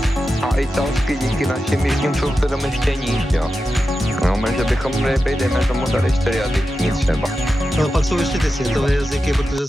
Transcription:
Already playing: C#4 E4 F#4 E5 A5
0.04 F#2, kick, clap, closed hi-hat, cabasa
0.16 C#3 F#3 C#4 C#5, closed hi-hat
0.27 B1 A2, open hi-hat, mid tom, ride, cabasa
0.39 E2, cabasa
0.51 F#2, kick, closed hi-hat, cabasa
0.62 F#2, closed hi-hat
0.74 F#1 A2 F#3 C#4 C#5, open hi-hat, ride, cabasa
0.85 F#1 B2, clap, closed hi-hat, cabasa
0.97 F#2, kick, clap, closed hi-hat, cabasa
1.09 C#3, closed hi-hat
1.21 A2, open hi-hat, ride, cabasa
1.32 E2, closed hi-hat, mid tom, cabasa
1.44 F#2, closed hi-hat, cabasa
1.56 F#2, closed hi-hat
1.67 F#2 G#2, open hi-hat, high tom, ride, cabasa
1.79 C#2 F#2, closed hi-hat, cabasa
1.90 C#2 C#3, clap, closed hi-hat, mid tom, cabasa
2.02 F#3 C#4 E5, closed hi-hat, mid tom
2.14 B1 C#3, open hi-hat, mid tom, ride, cabasa
2.25 F#1 A3, closed hi-hat, mid tom, cabasa
2.37 F#2 C#4 C#5, kick, closed hi-hat, cabasa
2.48 F#2, closed hi-hat
2.60 F#1 A2, open hi-hat, ride, cabasa
2.64 F#5
2.72 F#1 B2, closed hi-hat, cabasa
2.83 F#2, kick, clap, closed hi-hat, cabasa
2.95 C#3, closed hi-hat
3.07 A2, open hi-hat, ride, cabasa
3.18 E2, closed hi-hat, mid tom, cabasa
3.30 F#2, kick, closed hi-hat, cabasa
3.42 F#2, closed hi-hat
3.53 A2, open hi-hat, ride, cabasa
3.65 F#1 B2, cabasa
3.76 F#2, kick, clap, closed hi-hat, cabasa
3.88 C#3 F#3 C#4 C#5, closed hi-hat
4.00 B1 A2, open hi-hat, mid tom, ride, cabasa
4.11 E2, cabasa
4.23 F#2, kick, closed hi-hat, cabasa
4.35 F#2, closed hi-hat
4.46 F#1 A2 F#3 C#4 C#5, open hi-hat, ride, cabasa
4.58 F#1 B2, closed hi-hat, cabasa
4.69 F#2, kick, clap, closed hi-hat, cabasa
4.81 C#3, closed hi-hat
4.93 A2, open hi-hat, ride, cabasa
5.04 E2, closed hi-hat, mid tom, cabasa
5.16 F#2, kick, closed hi-hat, cabasa
5.28 F#2, closed hi-hat
5.39 F#2 A2, open hi-hat, ride, cabasa
5.51 C#2 B2 F#3 C#4 C#5, cabasa
5.62 F#2, kick, clap, closed hi-hat, cabasa
5.74 C#3 F#3 C#4 E5, closed hi-hat
5.86 A1 A2, open hi-hat, mid tom, ride, cabasa
5.97 E2 F#2, cabasa
6.09 F#2, kick, closed hi-hat, cabasa
6.21 F#2, closed hi-hat
6.32 F#1 A2, open hi-hat, ride, cabasa
6.44 F#1 B2, closed hi-hat, cabasa
6.55 F#2, kick, clap, closed hi-hat, cabasa
6.67 C#3, closed hi-hat
6.79 A2, open hi-hat, ride, cabasa
6.91 E2, closed hi-hat, mid tom, cabasa
7.02 F#2, kick, closed hi-hat, cabasa
7.14 F#2, closed hi-hat
7.25 A2, open hi-hat, ride, cabasa
7.37 F#1 B2, cabasa
7.48 F#2, kick, clap, closed hi-hat, cabasa
7.60 C#3 F#3 C#4 C#5, closed hi-hat
7.72 B1 A2, open hi-hat, mid tom, ride, cabasa
7.84 E2, cabasa
7.95 F#2, kick, closed hi-hat, cabasa
8.07 F#2, closed hi-hat
8.18 F#1 A2 F#3 C#4 C#5, open hi-hat, ride, cabasa
8.30 F#1 B2, clap, closed hi-hat, cabasa
8.41 F#2, kick, clap, closed hi-hat, cabasa
8.53 C#3, closed hi-hat
8.65 A2, open hi-hat, ride, cabasa
8.76 E2, closed hi-hat, mid tom, cabasa
8.88 F#2, kick, closed hi-hat, cabasa
9.00 F#2, closed hi-hat
9.11 B1 F#2, open hi-hat, ride, cabasa
9.23 F#2, cabasa
9.34 C#3, kick, clap, closed hi-hat, cabasa
9.46 F#2, closed hi-hat

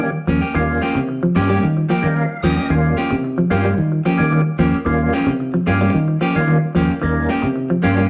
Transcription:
Already playing: G3 A#3 C#4 G4
0.00 D#3
0.27 D#2 F3 A#3 C#4, muted clean electric guitar stroke
0.41 A#3 C#4 G4
0.55 D#2 D#3 G3 A#3 C#4 F4
0.81 F3 A#3 C#4 G4
0.95 C3 C#3
1.23 F3
1.35 G2 F3 G3 A#3 C#4 G4
1.49 G3 A#3 C#4 G4
1.63 D#3
1.89 F3 A#3 G4 G5
2.02 D#3 G3 A#3 C#4 D#4
2.16 F5
2.43 D#2 F3 A#3 C#4 G4 D#5
2.57 A#3 C#4 G4
2.70 D#2 D#3 G3 A#3 C#4 F4
2.97 F3 A#3 C#4 G4
3.11 C3 C#3
3.38 F3
3.50 G2 F3 G3 A#3 C#4 F4 G4
3.65 G3
3.78 D#3
4.05 F3 A#3 C#4 G4
4.17 D#3 G3 A#3 C#4 G4
4.32 D#3
4.58 D#2 F3 A#3 C#4 G4
4.85 D#2 D#3 G3 A#3 C#4 F4
5.13 F3 A#3 C#4 G4
5.26 C3 C#3
5.54 F3
5.66 G2 F3 G3 A#3 C#4 F4 G4
5.81 G3 A#3 C#4 G4
5.94 D#3
6.21 F3 A#3 C#4 G4
6.35 D#3 G3 A#3 C#4 F4
6.48 D#3
6.75 D#2 F3 A#3 C#4 G4
7.02 D#2 D#3 G3 A#3 C#4 D#4
7.29 F3 A#3 C#4 G4
7.42 C3 C#3
7.70 F3
7.82 G2 F3 G3 A#3 C#4 F4 G4
7.96 G3 A#3 C#4 G4

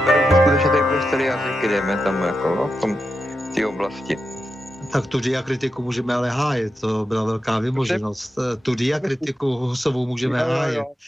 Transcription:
Already playing: C2 G2 C3 C5 E5
0.08 D5, tabla na
0.31 G2 C5, tabla na, tabla ge
0.80 C3
1.28 C3
1.77 C2

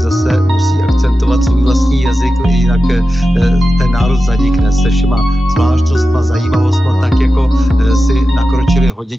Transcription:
Already playing: D#2 F#4
0.11 A#2 D#4
0.21 D#2
0.30 F#2 D#4
0.49 A#5
0.89 A#1 C4
1.27 C#4
1.47 A#1
1.66 C4
1.86 C4
2.05 A#5
2.44 F1 F3
2.83 C4
3.22 F3
3.42 F1 F3
3.61 C6
4.00 F#1 F#3
4.39 C#4
4.59 F#1
4.78 F#3
4.98 F#3
5.17 C#6
5.56 D#2 D#4
5.95 F#4
6.34 A#2 D#4
6.44 D#2
6.54 F#2 D#4
6.73 A#5
7.12 A#1 C4
7.51 C#4
7.70 A#1
7.90 C4
8.09 C4
8.29 A#5
8.68 F1 F3

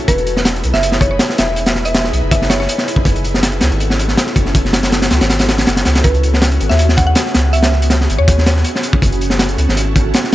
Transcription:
0.08 E1 D#4 E4 G#4 B4, kick, closed hi-hat
0.18 closed hi-hat
0.27 closed hi-hat
0.37 snare
0.45 snare, closed hi-hat
0.56 closed hi-hat
0.64 B1, closed hi-hat
0.74 F#1 E5, snare
0.83 closed hi-hat
0.92 snare
1.01 C#5, kick, closed hi-hat
1.11 C#5
1.19 snare, closed hi-hat
1.30 snare
1.38 E1 E5, snare, closed hi-hat
1.56 D#4 E4 G#4 B4, closed hi-hat
1.66 snare, closed hi-hat
1.75 snare
1.85 E5, closed hi-hat
1.95 snare, closed hi-hat
2.04 snare
2.13 B1, closed hi-hat
2.23 F#1
2.31 E5, kick, closed hi-hat
2.42 snare
2.50 C#5, snare, closed hi-hat
2.60 C#5, snare
2.69 closed hi-hat
2.78 snare
2.88 closed hi-hat
2.96 kick
3.05 F#1 C#4 E4 F#4 A4, kick, closed hi-hat
3.16 closed hi-hat
3.24 closed hi-hat
3.34 snare
3.43 snare, closed hi-hat
3.52 closed hi-hat
3.61 C#2, snare, closed hi-hat
3.71 G#1, closed hi-hat
3.80 closed hi-hat
3.90 snare
3.99 closed hi-hat
4.08 snare
4.17 snare, closed hi-hat
4.27 snare
4.36 F#1, kick, closed hi-hat
4.46 snare
4.55 C#4 E4 F#4 A4, kick, closed hi-hat
4.65 snare
4.73 snare, closed hi-hat
4.83 snare, closed hi-hat
4.92 snare, closed hi-hat
5.02 snare, closed hi-hat
5.11 C#2, snare, closed hi-hat
5.21 G#1, snare, closed hi-hat
5.30 snare, closed hi-hat
5.39 snare, closed hi-hat
5.49 snare, closed hi-hat
5.58 snare, closed hi-hat
5.67 F#1, snare, closed hi-hat
5.76 snare, closed hi-hat
5.85 C#2, snare, closed hi-hat
5.95 snare, closed hi-hat
6.04 C#2 B3 C#4 F#4 G#4 B4, kick, closed hi-hat
6.14 closed hi-hat
6.23 closed hi-hat
6.34 snare
6.42 snare, closed hi-hat
6.52 closed hi-hat
6.60 G#1, closed hi-hat
6.69 D#2 E5, snare
6.79 closed hi-hat
6.89 snare
6.97 F#5, kick, closed hi-hat
7.07 F#5
7.15 snare, closed hi-hat
7.26 snare
7.34 C#2, snare, closed hi-hat
7.53 B3 C#4 F#4 G#4 E5, closed hi-hat
7.63 snare, closed hi-hat
7.72 snare
7.82 closed hi-hat
7.90 snare, closed hi-hat
8.01 snare
8.09 G#1, closed hi-hat
8.18 D#2 C#5
8.28 kick, closed hi-hat
8.38 snare
8.46 snare, closed hi-hat
8.57 snare
8.64 closed hi-hat
8.76 snare
8.83 closed hi-hat
8.93 kick
9.02 F#1 C#4 E4 F#4 A4, kick, closed hi-hat
9.12 closed hi-hat
9.21 closed hi-hat
9.30 snare
9.39 snare, closed hi-hat
9.49 closed hi-hat
9.58 C#2, closed hi-hat
9.68 G#1, snare
9.77 closed hi-hat
9.96 kick, closed hi-hat
10.14 snare, closed hi-hat
10.24 snare

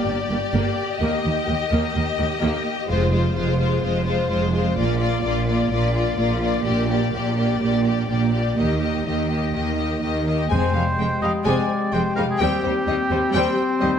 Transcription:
Already playing: G4 D5
0.06 G1 G2 A#3
0.30 G1 G2 A#3
0.53 G1 G2 A#3
1.00 D#2 A#3 D#5
1.23 D#2 A#3
1.47 D#2 A#3
1.71 D#2 A#3
1.95 D#2 A#3
2.18 D#2 A#3
2.41 D#2 A#3
2.88 F1 F2 G#3 F4 C5
3.13 G#3 F4 C5
3.35 F1 F2 G#3 F4 C5
3.59 G#3 F4 C5
3.83 F1 F2 G#3 F4 C5
4.07 G#3 F4 C5
4.29 F1 F2 G#3 F4 C5
4.54 G#3 F4 C5
4.77 A#1 A#2 A#3 F4 D5
5.00 A#3 F4 D5
5.23 A#1 A#2 A#3 F4 D5
5.48 A#3 F4 D5
5.71 A#1 A#2 A#3 F4 D5
5.95 A#3 F4 D5
6.18 A#1 A#2 A#3 F4 D5
6.42 A#3 F4 D5
6.65 A#1 A#2 A#3 G4 D5
6.89 A#3 G4 D5
7.13 A#1 A#2 A#3 G4 D5
7.37 A#3 G4 D5
7.60 A#1 A#2 A#3 G4 D5
7.84 A#3 G4 D5
8.08 A#1 A#2 A#3 G4 D5
8.32 A#3 G4 D5
8.56 D#2 D#3 A#3 G4 D#5
8.80 A#3 G4 D#5
9.05 D#2 D#3 A#3 G4 D#5
9.30 A#3 G4 D#5
9.54 D#2 D#3 A#3 G4 D#5
9.77 A#3 G4 D#5
10.01 D#2 D#3 A#3 G4 D#5
10.27 A#3 G4 D#5
10.49 F1 F2 G#3 C4 G4 C5 G5 G#5
10.73 F1 F2 G3 G#3 F5
10.98 F1 F2 G#3 G5
11.22 F1 F2 G3 G#3 D#5 F5
11.45 F1 F2 G#3 C4 D5 G#5
11.93 F1 F2 G#3 C5 G5
12.16 F1 F2 G3 G#3 A#4 F5
12.31 G#4
12.39 D#2 G3 C4 G4 G5
12.63 D#2 G3 C5
12.87 D#2 G3 D#5
13.11 D#2 G3 C5
13.34 D#2 G3 C4 C5 G5
13.81 D#2 G3 D#5

